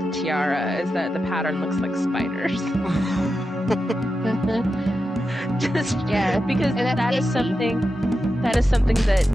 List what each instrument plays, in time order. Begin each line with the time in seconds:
Already playing: ambient pad F#3 C#4 A4
1.78 ambient pad B2, muted conga
2.20 muted conga
2.53 muted conga
2.74 low conga
2.96 muted conga, low conga
3.16 low conga
3.25 muted conga
3.68 muted conga
4.02 muted conga
4.43 muted conga, low conga
4.65 low conga
4.73 muted conga
4.86 low conga
5.16 ambient pad D#4, muted conga
5.49 muted conga
5.92 muted conga
6.13 low conga
6.21 muted conga
6.34 low conga
6.55 low conga
6.64 muted conga
6.97 muted conga
7.40 muted conga
7.70 muted conga
7.82 low conga
8.03 high conga, low conga
8.12 muted conga
8.23 high conga, low conga
8.46 muted conga
8.54 detuned saw bass F#1, ambient pad F#3 C#4 G#4, kick, closed hi-hat, impact, muted conga
8.75 closed hi-hat
8.87 high conga
8.96 snare, closed hi-hat, muted conga
9.17 closed hi-hat
9.21 closed hi-hat
9.24 closed hi-hat
9.29 muted conga, high conga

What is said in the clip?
the tiara is that the pattern looks like spiders. Just Yeah, because and that's that is icky. something that is something that